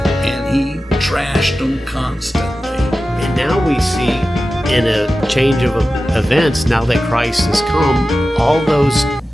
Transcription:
<<
  \new Staff \with { instrumentName = "Hollow-body jazz guitar" } { \time 4/4 \key f \minor \tempo 4 = 104 <aes' bes' fes''>8 r4 <aes' bes' ges''>8 r16 <aes' bes' fes''>8 r4 r16 | <aes ees' g'>16 r8 <aes ees' g'>16 r8 <aes ees' g'>16 r16 <aes ees' g'>16 r8 <aes ees' g'>16 r8 <aes ees' aes'>16 r16 | <aes ees' g'>16 r8 <aes ees' g'>16 r8 <aes ees' aes'>16 r8 <aes ees' g'>16 r8 <aes ees' g'>8 r8 | <d' aes' cis''>16 r8 <d' aes' cis''>16 r8 <d' aes' cis''>16 r16 <d' aes' cis''>16 r8 <d' aes' cis''>16 r8 <d' aes' d''>16 r16 | }
  \new Staff \with { instrumentName = "Tenor saxophone" } { \time 4/4 \key f \minor des'4. r2 r8 | bes8 c'8 f'4 ges'4 f'4 | ees'4 c'2~ c'8 r8 | ees'8 f'8 aes'4 bes'4 aes'4 | }
  \new Staff \with { instrumentName = "Tonewheel organ" } { \clef bass \time 4/4 \key f \minor << { <fes aes des'>1 | <ees g c'>1~ | <ees g c'>1 | <d cis'>1 | } \\ { bes1 | aes1~ | aes1~ | aes1 | } >> }
  \new Staff \with { instrumentName = "Fingered electric bass" } { \clef bass \time 4/4 \key f \minor ges,,8 r4 ges,,8 r16 ges,,8 r4 r16 | f,,16 r8 c,16 r16 bes,,8 r16 c,16 r16 f,16 r8 f,16 g,,16 ges,,16 | f,,16 r8 aes,,16 r16 bes,,8 r16 c,16 r16 f,16 r8 ees,16 c,16 ces,16 | bes,,16 r8 f,16 r16 ees,8 r16 f,16 r16 bes,16 r8 bes,16 c,16 ces,16 | }
  \new DrumStaff \with { instrumentName = "Drums" } \drummode { \time 4/4 <cymc bd sn>4 r8 <bd sn>8 r16 <cymc bd sn>8. r4 | <hh bd>16 hh16 hh16 <hh bd sn>16 sn8 <hh sn>16 <hh bd>16 hh16 hh16 <hho bd>16 <hh sn>16 sn16 <hh bd>16 <hh bd>16 hh16 | hh16 hh16 hh16 <hh bd sn>16 sn16 hh16 hh16 <hh bd>16 <hh bd>16 hh16 <hho bd>16 <hh bd sn>16 sn16 <hh sn>16 <hh bd>16 <hh sn>16 | <hh bd>16 hh16 hh16 <hh bd sn>16 sn16 hh16 <hh sn>16 <hh bd>16 hh8 <hho bd>16 <hh sn>16 sn16 <hh bd>16 <hh bd>16 hh16 | }
>>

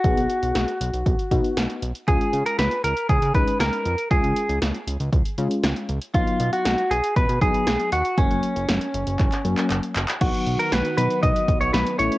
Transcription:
<<
  \new Staff \with { instrumentName = "Clean electric guitar" } { \time 4/4 \key ces \lydian \tempo 4 = 118 ges'2.~ ges'8 r8 | aes'8. bes'16 ces''8 bes'8 aes'8 ces''8 bes'4 | aes'4 r2. | f'8. ges'8. aes'8 ces''8 aes'4 ges'8 |
des'2. r4 | ges'8. bes'16 ces''8 ces''8 ees''8. des''16 ces''8 cis''8 | }
  \new Staff \with { instrumentName = "FM electric piano" } { \time 4/4 \key ces \lydian <ces' ees' aes'>4. r4 <ces' ees' ges'>4 r8 | <aes des' f'>4. r4 <aes des' ees'>4 r8 | <aes des' f'>4. r4 <aes des' f'>4 r8 | <ges ces' ees'>4. r4 <ges ces' ees'>4 r8 |
<ges bes des'>4. r4 <ges bes des'>4 r8 | <ges ces' ees'>4 r8 <ges ces' ees'>4 r8 <ges ces' ees'>8 <a cis' e'>8 | }
  \new Staff \with { instrumentName = "Analog synth pad" } { \time 4/4 \key ces \lydian r1 | r1 | r1 | r1 |
r1 | <ees ces' ges'>2.~ <ees ces' ges'>8 <cis a e'>8 | }
  \new Staff \with { instrumentName = "Analog synth bass" } { \clef bass \time 4/4 \key ces \lydian ces,16 ces,16 r16 ces,16 ces,16 r16 ces,16 ces,16 ces,16 r16 ces16 r16 ces,16 r16 ces,16 r16 | des,16 r16 des16 r16 des,16 r16 des,16 r16 des,16 des16 des,16 r16 des,16 r16 f,16 r16 | des,16 des,16 r16 des,16 des,16 r16 des,16 des,16 des,16 r16 des16 r16 des,16 r16 des,16 r16 | ces,16 r16 ces16 r16 ces,16 r16 ces,16 r16 ces,16 ces16 ces,16 r16 ces,16 r16 ees,16 r16 |
ges,,16 ges,,16 r16 ges,,16 ges,,16 r16 ges,,16 ges,,16 ges,,16 r16 ges,16 r16 ges,,16 r16 ges,,16 r16 | ces,16 r16 ces,16 r16 ces,16 r16 ces16 r16 ces,16 r16 ces,16 ces,16 ces,16 r16 a,,16 r16 | }
  \new DrumStaff \with { instrumentName = "Drums" } \drummode { \time 4/4 <hh bd>16 hh16 hh16 hh16 <hh sn>16 hh16 hh16 hh16 <hh bd>16 hh16 <hh bd>16 hh16 <hh sn>16 hh16 hh16 hh16 | <hh bd>16 hh16 hh16 hh16 <hh sn>16 hh16 hh16 hh16 <hh bd>16 hh16 <hh bd>16 hh16 <hh sn>16 hh16 hh16 hh16 | <hh bd>16 hh16 hh16 hh16 <hh sn>16 hh16 hh16 hh16 <hh bd>16 hh16 hh16 hh16 <hh sn>16 hh16 hh16 hh16 | <hh bd>16 hh16 hh16 hh16 <hh sn>16 hh16 hh16 hh16 <hh bd>16 hh16 <hh bd>16 hh16 <hh sn>16 hh16 hh16 hh16 |
<hh bd>16 hh16 hh16 hh16 <hh sn>16 hh16 hh16 hh16 <hc hh bd>16 <hc hh>16 hh16 <hc hh>16 <hc hh>16 hh16 <hc hh>16 <hc hh>16 | <cymc hh bd>16 hh16 hh16 hh16 <hh sn>16 hh16 hh16 hh16 <hh bd>16 hh16 <hh bd>16 hh16 <hh sn>16 hh16 hh16 hh16 | }
>>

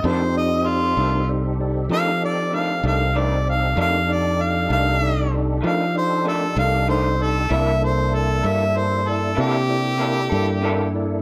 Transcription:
<<
  \new Staff \with { instrumentName = "Harmonica" } { \time 12/8 \key f \major \tempo 4. = 64 c''8 ees''8 f'4 r4 f''8 d''8 f''8 f''8 d''8 f''8 | f''8 d''8 f''8 f''4 r8 f''8 c''8 a'8 f''8 c''8 a'8 | e''8 c''8 a'8 e''8 c''8 a'8 g'2. | }
  \new Staff \with { instrumentName = "Tine electric piano" } { \time 12/8 \key f \major <ees' g' a' d''>8 <ees' g' a' d''>8 <ees' g' a' d''>8 <ees' g' a' d''>8 <ees' g' a' d''>8 <ees' g' a' d''>8 <ees' g' a' d''>8 <ees' g' a' d''>8 <ees' g' a' d''>8 <ees' g' a' d''>8 <ees' g' a' d''>8 <ees' g' a' d''>8 | <ees' g' a' d''>8 <ees' g' a' d''>8 <ees' g' a' d''>8 <ees' g' a' d''>8 <ees' g' a' d''>8 <ees' g' a' d''>8 <ees' g' a' d''>8 <ees' g' a' d''>8 <ees' g' a' d''>8 <ees' g' a' d''>8 <ees' g' a' d''>8 <ees' g' a' d''>8 | <e' a' bes' d''>8 <e' a' bes' d''>8 <e' a' bes' d''>8 <e' a' bes' d''>8 <e' a' bes' d''>8 <e' a' bes' d''>8 <e' a' bes' d''>8 <e' a' bes' d''>8 <e' a' bes' d''>8 <e' a' bes' d''>8 <e' a' bes' d''>8 <e' a' bes' d''>8 | }
  \new Staff \with { instrumentName = "Tonewheel organ" } { \time 12/8 \key f \major <c' ees' g' a'>1. | <d' ees' g' a'>1. | <bes d' e' a'>1. | }
  \new Staff \with { instrumentName = "Clean electric guitar" } { \time 12/8 \key f \major <f, ees a d'>8 r4 <ees a d'>8 r4 <f, ees a d'>8 r8 <f, ees a d'>8 <ees a d'>8 <f, ees a d'>8 r8 | <f, ees a d'>8 r4 <ees a d'>8 r4 <f, ees a d'>8 r8 <f, ees a d'>8 <ees a d'>8 <f, ees a d'>8 r8 | <c bes e' a'>8 r4 <bes e' a'>8 r4 <c bes e' a'>8 r8 <c bes e' a'>8 <bes e' a'>8 <c bes e' a'>8 r8 | }
  \new Staff \with { instrumentName = "Fretless electric bass" } { \clef bass \time 12/8 \key f \major f,4. c,4. f4. c,4. | f,4. c,4. f4. c,4. | c,4. g,4. c4. g,4. | }
>>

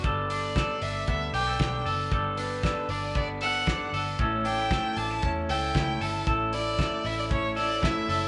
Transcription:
<<
  \new Staff \with { instrumentName = "Violin" } { \time 4/4 \key g \lydian \tempo 4 = 116 r8 d''4 e''8 e''8 g''4 r8 | r8 b'4 d''8 d''8 fis''4 r8 | r8 g''4 a''8 r8 g''4 a''8 | r8 d''4 e''16 d''16 cis''8 d''8 e''4 | }
  \new Staff \with { instrumentName = "Clean electric guitar" } { \time 4/4 \key g \lydian <g a'>8 d'8 a'8 d'8 b8 g'16 a'16 d'8 a'8 | <g a'>8 d'8 a'8 d'8 b8 a'8 d'8 a'8 | <cis' a'>8 d'16 e'16 a'8 d'16 e'16 cis'8 a'8 e'8 a'8 | a'8 e'8 a'8 e'8 cis'8 a'8 e'8 a'8 | }
  \new Staff \with { instrumentName = "Clean electric guitar" } { \time 4/4 \key g \lydian <g b d' a'>8 <b d' a'>8 <g b d' a'>8 <b d' a'>8 <g b d' a'>8 <b d' a'>8 <g b d' a'>8 <b d' a'>8 | <g b d' a'>8 <b d' a'>8 <g b d' a'>8 <b d' a'>8 <g b d' a'>8 <b d' a'>8 <g b d' a'>8 <b d' a'>8 | <a, a cis' e' a'>8 <cis' e' a'>8 <a, a cis' e' a'>8 <cis' e' a'>8 <a cis' e' a'>8 <cis' e' a'>8 <a, a cis' e' a'>8 <cis' e' a'>8 | <a, a cis' e' a'>8 <cis' e' a'>8 <a, a cis' e' a'>8 <cis' e' a'>8 <a cis' e' a'>8 <cis' e' a'>8 <a, a cis' e' a'>8 <cis' e' a'>8 | }
  \new Staff \with { instrumentName = "Picked electric bass" } { \clef bass \time 4/4 \key g \lydian g,,4~ g,,16 r16 g,,8 d,8 b,,8 b,,8 fis,,8 | g,,4~ g,,16 r16 g,,2 g,,8 | a,,4~ a,,16 r16 a,,8 e,8 cis,8 cis,8 g,,8 | a,,4~ a,,16 r16 a,,2 fis,,8 | }
  \new DrumStaff \with { instrumentName = "Drums" } \drummode { \time 4/4 <hh bd>8 hho8 <hh bd sn>8 hho8 <hh bd>8 hho8 <hh bd sn>8 hho8 | <hh bd>8 hho8 <hh bd sn>8 hho8 <hh bd>8 hho8 <hh bd sn>8 hho8 | <hh bd>8 hho8 <hh bd sn>8 hho8 <hh bd>8 hho8 <hh bd sn>8 hho8 | <hh bd>8 hho8 <hh bd sn>8 hho8 <hh bd>8 hho8 <hh bd sn>8 hho8 | }
>>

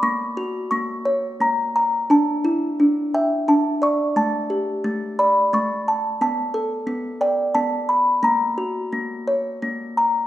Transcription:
\new Staff \with { instrumentName = "Music box" } { \time 3/4 \key fis \phrygian \tempo 4 = 87 << { cis'''4 cis'''4 ais''8. r16 | a''4. g''8 a''8 cis'''8 | a''4. b''8 cis'''8. r16 | a''4 r8 g''8 a''8 r8 |
ais''2~ ais''8 r8 | } \\ { ais8 fis'8 ais8 cis''8 ais8 ais''8 | d'8 e'8 d'8 e''8 d'8 d''8 | a8 g'8 a8 d''8 a8 a''8 | b8 a'8 b8 d''8 b8 b''8 |
ais8 fis'8 ais8 cis''8 ais8 ais''8 | } >> }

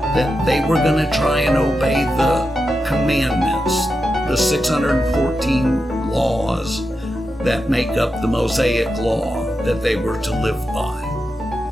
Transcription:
\new Staff \with { instrumentName = "Grand piano" } { \time 6/8 \key a \major \tempo 4. = 82 << { a''16 fis''16 g''16 a''16 g''16 e''16 <d'' fis''>8. e''16 <b' d''>8 | <bis' dis''>8. e''16 fis''16 a''16 <e'' gis''>8. fis''16 <cis'' e''>8 | <cis'' e''>8. fis''16 gis''16 b''16 a''16 gis''16 fis''16 gis''16 fis''16 d''16 | <fis' b'>8 dis''16 cis''16 <b' dis''>8 <b' e''>8 <a' cis''>8 <gis' b'>8 |
<e' a'>4. r4. | cis''8. d''16 e''8 fis''8. e''16 d''8 | e''16 fis''16 d''16 e''16 d''16 b'16 cis''8. b'16 a'16 d''16 | fis''8. gis''16 a''8 b''8. a''16 gis''8 | } \\ { cis16 e'16 a16 g16 e'16 a16 d16 fis'16 d'16 a16 fis'16 d'16 | dis16 fis'16 bis16 a16 fis'16 bis16 e16 e'16 d'16 b16 e'16 d'16 | a16 e'16 cis'16 a16 e'16 cis'16 fis16 fis'16 d'16 a16 fis'16 d'16 | fis16 dis'16 b16 a16 dis'16 b16 e16 e'16 b16 gis16 e'16 b16 |
a16 e'16 cis'16 a16 e'16 cis'16 a16 e'16 cis'16 a16 e'16 cis'16 | a16 e'16 cis'16 a16 e'16 cis'16 a16 e'16 cis'16 a16 e'16 cis'16 | gis16 e'16 d'16 b16 e'16 d'16 a16 e'16 cis'16 a16 e'16 cis'16 | d16 fis'16 d'16 a16 fis'16 d'16 d16 fis'16 d'16 a16 fis'16 d'16 | } >> }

